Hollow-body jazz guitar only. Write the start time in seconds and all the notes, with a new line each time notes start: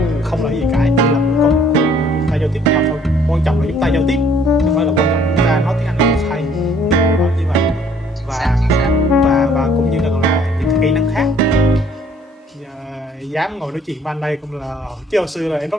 0.98 A#3 C#4 G#4 C5
1.75 D#3 B3 C#4 G4
2.66 G3 C4 D#4
4.97 D#3 A3 C#4
5.37 F3 G#3 C#4
5.99 D#3 A#3 C#4 G#4
6.92 D#3 A3 C4
7.55 G3 C#4 E4
8.70 F3 G#3 C#4
10.23 D#3 A3 C4
11.39 G3 C4 D#4
11.51 G3 C4 D#4